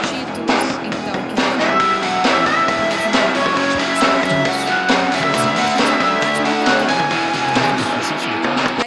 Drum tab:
HH |o---o---o---o---|o-o-o-o-o-o-o-o-|o-o-o-o-o-o-o-o-|o-o-o-o-o-o-o-o-|
SD |----o-------o-o-|----o-------o---|----o-------o---|----o-------o---|
T1 |----------------|----------------|----------------|----------------|
FT |---------------o|----------------|----------------|----------------|
BD |o-----o-o-o-----|o-----o-o------o|o-----o-o------o|o-----o-o------o|

HH |o-o-o-o---------|
SD |----o--------o-o|
T1 |------------o---|
FT |----------------|
BD |o-------------o-|